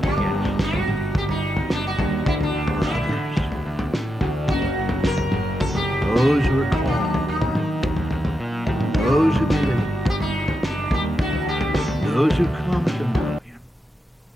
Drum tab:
SD |----o-------o---|----o-------o---|----o-------o---|----------------|
T2 |------o---------|------o---------|------o---------|-----oo--------o|
FT |oo-o-o--oo-o--o-|oo-o-o--oo-o--o-|oo-o-o--oo-o--o-|oo-o-o--oooo--o-|
BD |o---o---o-----o-|o---o---o-----o-|o---o---o-----o-|o-------o-------|

SD |----o-------o---|----o-------o---|
T2 |------o---------|------o---------|
FT |oo-o-o--oo-o--o-|oo-o-o--oo-o--o-|
BD |o---o---o-----o-|o---o---o-----o-|